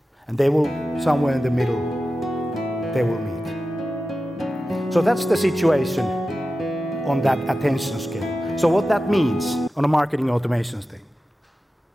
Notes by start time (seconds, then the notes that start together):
0.64 E2 E3 B3 E4
0.95 E3
1.58 B2 G#4
1.91 B3
2.22 F#4
2.53 A2 E4
2.83 E3
3.45 E3 D#4
3.78 C#4
4.09 C#4
4.39 B2 F#3 C#4 D#4
4.70 F#3
5.02 C#4
5.33 F#2 G#4
5.66 C#4
5.98 F#4
6.28 C#3 E4
6.60 E3
6.92 B3
7.22 G#2 G#4
7.86 C#4
8.17 E2
8.21 E4
8.48 E3
8.82 B3
9.11 B2 G#4
9.45 B3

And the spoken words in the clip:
And they will, somewhere in the middle, they will meet. So that's the situation on that attention scale. So, what that means on a marketing automation thing